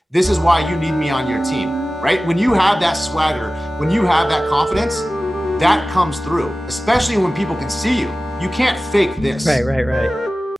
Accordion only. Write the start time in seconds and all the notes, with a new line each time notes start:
0.21 F#3 D4
4.71 G3 A#3 D4
9.90 F#3 A3 D4